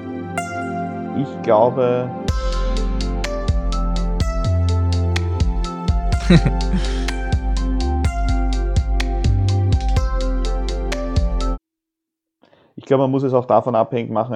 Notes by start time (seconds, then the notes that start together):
Already playing: G2 F3 A3 C4 G4
0.38 F5
2.28 F1 F3 C4 G4 A4 C5 E6, kick, closed hi-hat, crash
2.52 F6, closed hi-hat
2.76 A4, closed hi-hat
2.88 G1
3.00 F4, closed hi-hat
3.18 F1
3.24 C4 D5, finger snap, closed hi-hat
3.48 F1 F3, kick, closed hi-hat
3.72 E6, closed hi-hat
3.96 E5, closed hi-hat
4.20 F1 E5 E6, kick, closed hi-hat
4.44 F2 A5, closed hi-hat
4.69 A4, closed hi-hat
4.92 F4, closed hi-hat
5.16 E4, finger snap, closed hi-hat
5.40 F1 F3, kick, closed hi-hat
5.64 E6, closed hi-hat
5.88 F1 F5, kick, closed hi-hat
6.12 G1 F4 F5 C6, kick, closed hi-hat
6.36 G5, closed hi-hat
6.60 G4, closed hi-hat
6.85 F4, closed hi-hat
7.08 C4 G5, finger snap, closed hi-hat
7.32 G1 G3, kick, closed hi-hat
7.57 C6, closed hi-hat
7.80 D2 G5, closed hi-hat
8.04 G1 F5 C6, kick, closed hi-hat
8.28 G1 G5, closed hi-hat
8.52 G4, closed hi-hat
8.76 G1 F4, kick, closed hi-hat
9.00 C4, finger snap, closed hi-hat
9.24 G2 G3, kick, closed hi-hat
9.49 C6, closed hi-hat
9.72 G1 G5, kick, closed hi-hat
9.80 closed hi-hat
9.88 closed hi-hat
9.96 F1 F3 A4 C5 E6, kick, closed hi-hat
10.21 F6, closed hi-hat
10.44 A4, closed hi-hat
10.56 G1
10.69 F4, closed hi-hat
10.86 F1
10.92 C4 D5, finger snap, closed hi-hat
11.16 F1 F3, kick, closed hi-hat
11.41 E6, closed hi-hat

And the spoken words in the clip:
ich glaube, ich glaube, man muss es auch davon abhängig machen.